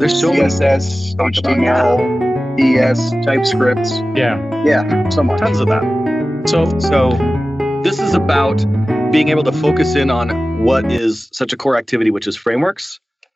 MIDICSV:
0, 0, Header, 1, 2, 480
1, 0, Start_track
1, 0, Key_signature, 4, "major"
1, 0, Tempo, 385852
1, 522, Time_signature, 4, 2, 24, 8
1, 13663, End_track
2, 0, Start_track
2, 0, Title_t, "Hollow-body jazz guitar"
2, 0, Program_c, 0, 26
2, 0, Note_on_c, 0, 49, 72
2, 0, Note_on_c, 0, 59, 44
2, 53, Note_on_c, 0, 65, 90
2, 332, Note_off_c, 0, 65, 0
2, 337, Note_on_c, 0, 61, 82
2, 495, Note_off_c, 0, 49, 0
2, 516, Note_on_c, 0, 42, 76
2, 518, Note_off_c, 0, 59, 0
2, 523, Note_on_c, 0, 57, 50
2, 993, Note_off_c, 0, 61, 0
2, 1796, Note_on_c, 0, 61, 86
2, 1955, Note_on_c, 0, 54, 56
2, 1964, Note_off_c, 0, 61, 0
2, 1979, Note_on_c, 0, 64, 78
2, 2279, Note_off_c, 0, 64, 0
2, 2288, Note_on_c, 0, 68, 85
2, 2418, Note_off_c, 0, 42, 0
2, 2419, Note_off_c, 0, 54, 0
2, 2422, Note_off_c, 0, 57, 0
2, 2447, Note_on_c, 0, 47, 74
2, 2451, Note_off_c, 0, 68, 0
2, 2469, Note_on_c, 0, 69, 97
2, 2744, Note_off_c, 0, 69, 0
2, 2749, Note_on_c, 0, 66, 88
2, 2923, Note_off_c, 0, 47, 0
2, 2923, Note_off_c, 0, 66, 0
2, 2928, Note_on_c, 0, 49, 58
2, 2934, Note_on_c, 0, 61, 60
2, 3237, Note_off_c, 0, 49, 0
2, 3239, Note_off_c, 0, 61, 0
2, 3247, Note_on_c, 0, 47, 55
2, 3252, Note_on_c, 0, 64, 90
2, 3401, Note_on_c, 0, 62, 65
2, 3415, Note_off_c, 0, 47, 0
2, 3415, Note_off_c, 0, 64, 0
2, 3421, Note_on_c, 0, 46, 73
2, 3712, Note_on_c, 0, 64, 77
2, 3716, Note_off_c, 0, 62, 0
2, 3877, Note_off_c, 0, 64, 0
2, 3882, Note_on_c, 0, 65, 70
2, 4191, Note_off_c, 0, 65, 0
2, 4196, Note_on_c, 0, 67, 91
2, 4361, Note_off_c, 0, 46, 0
2, 4366, Note_off_c, 0, 67, 0
2, 4366, Note_on_c, 0, 66, 77
2, 4385, Note_on_c, 0, 45, 68
2, 4681, Note_off_c, 0, 66, 0
2, 4687, Note_on_c, 0, 65, 89
2, 4858, Note_off_c, 0, 65, 0
2, 4867, Note_on_c, 0, 64, 79
2, 5164, Note_on_c, 0, 63, 80
2, 5172, Note_off_c, 0, 64, 0
2, 5336, Note_off_c, 0, 63, 0
2, 5340, Note_on_c, 0, 61, 69
2, 5623, Note_on_c, 0, 64, 89
2, 5649, Note_off_c, 0, 61, 0
2, 5800, Note_off_c, 0, 45, 0
2, 5807, Note_off_c, 0, 64, 0
2, 5813, Note_on_c, 0, 45, 56
2, 5821, Note_on_c, 0, 63, 83
2, 6111, Note_on_c, 0, 66, 99
2, 6117, Note_on_c, 0, 44, 64
2, 6123, Note_off_c, 0, 45, 0
2, 6124, Note_off_c, 0, 63, 0
2, 6275, Note_off_c, 0, 44, 0
2, 6280, Note_on_c, 0, 42, 73
2, 6281, Note_off_c, 0, 66, 0
2, 6286, Note_on_c, 0, 64, 76
2, 6588, Note_off_c, 0, 64, 0
2, 6593, Note_on_c, 0, 68, 90
2, 6746, Note_off_c, 0, 42, 0
2, 6751, Note_on_c, 0, 44, 60
2, 6765, Note_off_c, 0, 68, 0
2, 6781, Note_on_c, 0, 71, 93
2, 7050, Note_off_c, 0, 71, 0
2, 7055, Note_on_c, 0, 69, 89
2, 7065, Note_off_c, 0, 44, 0
2, 7066, Note_on_c, 0, 45, 62
2, 7231, Note_off_c, 0, 45, 0
2, 7233, Note_off_c, 0, 69, 0
2, 7236, Note_on_c, 0, 47, 74
2, 7240, Note_on_c, 0, 67, 76
2, 7542, Note_on_c, 0, 63, 95
2, 7543, Note_off_c, 0, 67, 0
2, 7712, Note_on_c, 0, 50, 61
2, 7714, Note_off_c, 0, 63, 0
2, 8010, Note_off_c, 0, 50, 0
2, 8015, Note_on_c, 0, 51, 63
2, 8026, Note_on_c, 0, 68, 84
2, 8162, Note_on_c, 0, 40, 73
2, 8168, Note_off_c, 0, 47, 0
2, 8181, Note_on_c, 0, 56, 49
2, 8188, Note_off_c, 0, 51, 0
2, 8189, Note_on_c, 0, 61, 50
2, 8498, Note_off_c, 0, 68, 0
2, 8506, Note_on_c, 0, 67, 92
2, 8668, Note_on_c, 0, 45, 59
2, 8952, Note_off_c, 0, 67, 0
2, 8957, Note_on_c, 0, 68, 97
2, 8972, Note_off_c, 0, 45, 0
2, 8978, Note_on_c, 0, 47, 62
2, 9117, Note_off_c, 0, 56, 0
2, 9119, Note_off_c, 0, 61, 0
2, 9127, Note_off_c, 0, 40, 0
2, 9130, Note_off_c, 0, 47, 0
2, 9134, Note_off_c, 0, 68, 0
2, 9135, Note_on_c, 0, 49, 77
2, 9451, Note_on_c, 0, 68, 94
2, 9928, Note_off_c, 0, 68, 0
2, 9935, Note_on_c, 0, 67, 84
2, 10075, Note_off_c, 0, 49, 0
2, 10085, Note_on_c, 0, 42, 73
2, 10103, Note_on_c, 0, 57, 51
2, 10109, Note_on_c, 0, 61, 49
2, 10389, Note_off_c, 0, 67, 0
2, 10393, Note_on_c, 0, 69, 106
2, 10563, Note_off_c, 0, 42, 0
2, 10568, Note_on_c, 0, 44, 63
2, 10573, Note_off_c, 0, 69, 0
2, 10873, Note_on_c, 0, 45, 64
2, 10884, Note_off_c, 0, 44, 0
2, 11034, Note_off_c, 0, 57, 0
2, 11038, Note_off_c, 0, 45, 0
2, 11043, Note_on_c, 0, 47, 78
2, 11047, Note_off_c, 0, 61, 0
2, 11049, Note_on_c, 0, 57, 65
2, 11061, Note_on_c, 0, 63, 65
2, 11074, Note_on_c, 0, 66, 71
2, 11363, Note_off_c, 0, 63, 0
2, 11378, Note_on_c, 0, 63, 57
2, 11536, Note_off_c, 0, 47, 0
2, 11541, Note_on_c, 0, 49, 64
2, 11866, Note_off_c, 0, 49, 0
2, 11867, Note_on_c, 0, 51, 63
2, 12007, Note_off_c, 0, 66, 0
2, 12020, Note_off_c, 0, 57, 0
2, 12022, Note_on_c, 0, 66, 81
2, 12027, Note_off_c, 0, 63, 0
2, 12036, Note_on_c, 0, 40, 61
2, 12045, Note_off_c, 0, 51, 0
2, 12816, Note_off_c, 0, 66, 0
2, 12821, Note_on_c, 0, 64, 80
2, 13327, Note_on_c, 0, 56, 40
2, 13478, Note_off_c, 0, 40, 0
2, 13484, Note_on_c, 0, 61, 74
2, 13493, Note_on_c, 0, 40, 53
2, 13663, Note_off_c, 0, 40, 0
2, 13663, Note_off_c, 0, 56, 0
2, 13663, Note_off_c, 0, 61, 0
2, 13663, Note_off_c, 0, 64, 0
2, 13663, End_track
0, 0, End_of_file